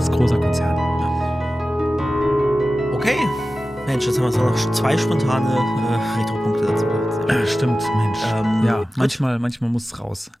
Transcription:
harp
Already playing: E1 E2 D#4 B4
0.00 G#4
0.20 B4
0.42 D#5
0.61 G#5
0.78 B5
0.99 G#5
1.20 D#5
1.40 B4
1.59 G#4
1.79 D#4
1.98 C#2
2.21 E4
2.39 F#4
2.60 B4
2.78 E5
2.99 F#5
3.17 B5
3.38 F#5
3.56 E5
3.77 B4
3.94 F#4
4.15 E4
4.33 A1 A2
4.54 C#4
4.75 G#4
4.96 B4
5.15 C#5
5.37 G#5
5.56 B5
5.78 G#5
5.97 C#5
6.16 B4
6.35 G#4
6.54 C#4
6.67 A1 A2
6.90 E4
7.08 G#4
7.29 B4
7.47 E5
7.67 G#5
7.84 B5
8.05 G#5
8.25 E5
8.44 B4
8.62 G#4

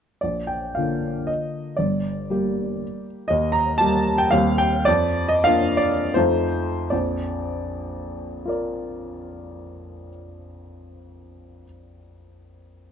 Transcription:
grand piano
0.21 A#1 D5
0.47 G5
0.75 D3 A#3 F4 F5
1.27 D#5
1.76 G1 D5
2.30 G3 A#3 G4
3.28 D#2 D#5
3.52 A#5
3.78 G3 A#3 G4 A5
4.18 G5
4.31 D#2 G3 C4 G4 F5
4.58 G5
4.85 F2 D5
5.28 D#5
5.44 A#3 D4 F4 F5
5.77 D5
6.14 F2 A3 D#4 F4 C5
6.90 A#1 F2 D5
8.45 F4 A#4 D5

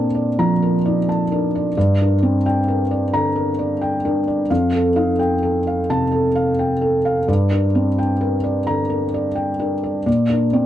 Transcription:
felt piano
Already playing: A#2 C4 D4 A#4 D5 A5
0.15 D5
0.39 F3 A#5
0.62 A#4
0.85 D#4 D5
1.09 A5
1.32 D4 A#4
1.55 D5
1.77 G2 D5
2.01 D4 A#4
2.23 C4 D5
2.46 D4 G5
2.68 A#4
2.91 D5
3.13 D3 A#5
3.36 A#4
3.59 D5
3.81 G5
4.05 D4 A#4
4.28 D5
4.50 F2 F5
4.72 A4
4.96 D#4 F5
5.19 G5
5.43 A4
5.67 F5
5.90 C3 A5
6.11 A4
6.35 F5
6.59 G5
6.81 A4
7.05 F5
7.28 G2 D5
7.51 D4 A#4
7.75 C4 D5
7.98 D4 G5
8.21 A#4
8.44 D5
8.67 D3 A#5
8.90 A#4
9.14 D5
9.35 G5
9.59 D4 A#4
9.83 D5
10.06 A#2 D5
10.30 D4 A#4
10.53 C4 D5

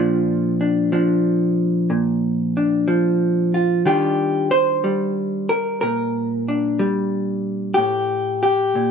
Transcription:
hollow-body jazz guitar
Already playing: A#2 F3 D4 F4
0.61 D4
0.92 F3 D4
1.90 A#2
2.57 D4
2.88 F3
3.54 F4
3.86 D#3 G3 D4 F4 G4
4.51 C5
4.84 G3
5.49 A#4
5.81 A#2 A#4
6.48 D4
6.79 G3
7.74 A2 G4
8.43 G4
8.75 A#2

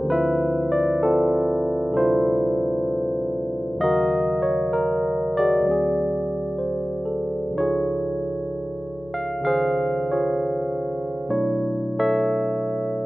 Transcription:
tine electric piano
Already playing: C5
0.00 D2 D3
0.06 F3 C4
0.10 E4 F4 B4 E5
0.72 D5
1.03 C4 F4 A4
1.91 C3 G3 D4 A4
1.97 E4 F4 C5
3.76 D#2 D#3 F#3
3.80 C#3 F#4 A#4 D#5 F5
4.42 C#5
4.73 A#4
5.37 F#4 G#4 D5
5.60 D2 D3
5.65 F#3 C4
5.71 G#4
6.58 C5
7.05 A4
7.48 C#2 C#3
7.54 F3 D#4
7.58 F4 G#4 C#5
9.14 F5
9.41 C#3 D#3 C#4 G#4
9.45 G#4 C5 F5
10.11 F4 G#4 C#5
11.29 B2 F#3 A3 D4 E4 C#5
11.99 A4 C#5 E5

